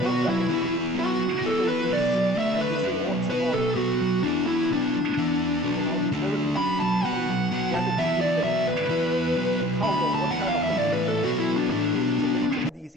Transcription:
0.02 0.25 B2 medium
0.02 0.26 F#3 medium
0.02 0.26 B3 loud
0.02 0.27 F#4 medium
0.26 0.45 B2 medium
0.26 0.45 F#3 medium
0.26 0.73 E4 medium
0.49 0.94 E3 medium
0.49 0.94 B3 medium
0.49 0.95 E4 medium
0.95 1.18 B2 medium
0.95 1.19 F#3 loud
0.95 1.19 B3 medium
0.99 1.43 F#4 medium
1.20 muted distorted electric guitar stroke medium
1.42 1.89 E3 medium
1.42 1.89 B3 loud
1.42 1.89 E4 loud
1.42 1.67 A4 medium
1.68 1.90 B4 medium
1.89 2.12 B2 medium
1.89 2.12 F#3 loud
1.89 2.13 B3 loud
1.89 2.37 D5 medium
2.13 2.32 B2 medium
2.13 2.32 F#3 medium
2.35 2.82 D3 medium
2.35 2.82 A3 medium
2.35 2.83 D4 medium
2.35 2.60 E5 medium
2.61 2.83 B4 medium
2.83 3.06 F#3 medium
2.83 3.06 C#4 medium
2.83 3.06 F#4 loud
3.07 3.26 B2 medium
3.07 3.26 F#3 medium
3.29 3.52 B3 medium
3.29 3.52 F#4 medium
3.29 3.53 B4 loud
3.29 3.53 B4 medium
3.53 3.72 B2 soft
3.53 3.72 F#3 medium
3.53 3.77 A4 medium
3.76 3.99 B2 medium
3.76 3.99 F#3 medium
3.76 4.00 B3 medium
3.76 4.22 F#4 medium
4.00 4.19 B2 medium
4.00 4.19 F#3 medium
4.23 4.70 E3 medium
4.23 4.70 B3 medium
4.23 4.46 D4 medium
4.23 4.70 E4 medium
4.47 4.70 E4 medium
4.71 4.93 B2 medium
4.71 4.94 F#3 medium
4.71 4.94 B3 loud
4.71 6.08 D4 medium
4.95 muted distorted electric guitar stroke medium
5.18 5.63 E3 medium
5.18 5.64 B3 medium
5.18 5.64 E4 loud
5.64 5.87 B2 medium
5.64 5.87 F#3 medium
5.64 5.87 B3 medium
5.88 6.06 B2 medium
5.88 6.06 F#3 medium
6.12 6.57 D3 medium
6.12 6.57 A3 medium
6.12 6.57 D4 medium
6.57 6.80 F#3 medium
6.57 6.80 C#4 medium
6.57 6.80 F#4 medium
6.57 6.80 B5 loud
6.80 7.00 B2 medium
6.80 7.00 F#3 medium
6.80 7.05 A5 medium
7.05 7.27 B3 medium
7.05 7.27 F#4 medium
7.05 7.27 B4 medium
7.05 7.72 F#5 medium
7.29 7.47 B2 medium
7.29 7.47 F#3 medium
7.51 7.73 B2 medium
7.51 7.73 F#3 medium
7.51 7.74 B3 medium
7.74 7.93 B2 medium
7.74 7.93 F#3 medium
7.74 7.97 A5 medium
7.98 8.43 E3 medium
7.98 8.42 B3 medium
7.98 8.43 E4 medium
7.98 8.21 E5 medium
8.21 8.43 D5 medium
8.43 8.66 B2 medium
8.43 8.67 F#3 loud
8.43 8.67 B3 medium
8.43 8.67 E5 medium
8.67 9.58 B4 medium
8.67 muted distorted electric guitar stroke medium
8.89 9.36 E3 medium
8.89 9.36 B3 medium
8.89 9.36 E4 medium
9.36 9.59 B2 medium
9.36 9.60 F#3 medium
9.36 9.60 B3 loud
9.61 9.79 B2 medium
9.61 9.80 F#3 medium
9.83 10.30 D3 medium
9.83 10.30 A3 medium
9.83 10.31 D4 medium
9.83 10.14 B5 loud
10.14 10.30 A5 medium
10.31 10.77 E3 medium
10.31 10.77 B3 loud
10.31 10.78 E4 loud
10.31 10.46 F#5 medium
10.48 10.63 F5 medium
10.63 10.78 E5 medium
10.77 11.23 A2 medium
10.77 11.24 E3 medium
10.77 11.24 A3 loud
10.77 10.93 D5 medium
10.93 11.08 B4 medium
11.08 11.24 A4 medium
11.24 11.70 B2 medium
11.24 11.71 F#3 medium
11.24 11.71 B3 loud
11.24 11.39 F#4 medium
11.40 11.55 E4 medium
11.56 11.69 D4 medium
11.70 11.94 A2 medium
11.70 11.94 E3 medium
11.70 11.94 A3 loud
11.70 12.62 D4 loud
11.95 12.17 B2 medium
11.95 12.18 F#3 medium
11.95 12.18 B3 medium
12.18 12.41 B2 medium
12.18 12.41 F#3 medium
12.18 12.41 B3 medium
12.42 muted distorted electric guitar stroke medium
12.65 12.69 E3 medium
12.65 12.69 B3 medium

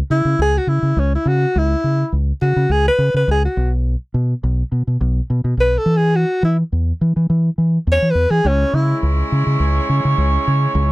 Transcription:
0.10 0.20 C#3 loud
0.10 0.38 E4 medium
0.25 0.34 C#3 medium
0.39 0.58 C#2 medium
0.39 0.59 G#4 loud
0.57 0.70 F#4 medium
0.67 0.77 C#3 medium
0.67 1.01 E4 medium
0.82 0.92 C#3 medium
0.96 1.15 C#2 medium
0.96 1.14 C#4 medium
1.15 1.30 E4 medium
1.25 1.44 C#3 loud
1.25 1.60 F#4 medium
1.55 1.74 C#2 loud
1.55 2.14 E4 medium
1.84 2.03 C#3 medium
2.12 2.31 C#2 medium
2.42 2.51 C#3 loud
2.42 2.73 F#4 medium
2.56 2.65 C#3 medium
2.69 2.88 C#2 loud
2.69 2.86 G#4 loud
2.88 3.13 B4 loud
2.98 3.09 C#3 medium
3.14 3.23 C#3 medium
3.14 3.28 B4 medium
3.28 3.46 C#2 loud
3.28 3.44 G#4 loud
3.45 3.71 F#4 medium
3.57 3.94 B1 loud
4.14 4.33 B2 loud
4.43 4.62 B1 loud
4.72 4.82 B2 medium
4.87 4.96 B2 medium
5.01 5.19 B1 loud
5.30 5.40 B2 medium
5.44 5.53 B2 medium
5.57 5.76 B1 loud
5.57 5.80 B4 loud
5.78 5.98 A4 medium
5.86 6.24 E3 loud
5.96 6.17 G#4 medium
6.16 6.44 F#4 medium
6.43 6.62 E3 loud
6.43 6.57 E4 medium
6.72 6.91 E2 medium
7.01 7.11 E3 medium
7.16 7.25 E3 medium
7.30 7.49 E3 loud
7.58 7.77 E3 medium
7.87 7.97 E2 loud
7.92 8.12 C#5 medium
8.02 8.11 E3 medium
8.11 8.32 B4 medium
8.15 8.25 E2 medium
8.30 8.40 E3 medium
8.30 8.49 G#4 medium
8.44 8.63 C#2 loud
8.44 10.91 G#3 medium
8.44 10.91 C#4 medium
8.44 8.76 C#4 medium
8.44 10.91 E4 medium
8.44 10.91 C#5 loud
8.73 8.92 C#3 loud
8.73 9.03 E4 medium
9.03 9.21 C#2 loud
9.32 9.42 C#3 loud
9.47 9.55 C#3 medium
9.60 9.79 C#2 loud
9.89 9.99 C#3 medium
10.05 10.13 C#3 medium
10.18 10.36 C#2 loud
10.47 10.66 C#3 loud
10.75 10.91 C#2 loud

